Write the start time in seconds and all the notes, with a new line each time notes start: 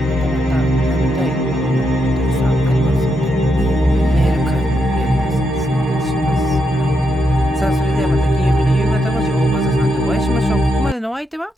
Already playing: C2 C3 D#3 F3 C4 D#4 D#5
3.68 G5
5.42 D#4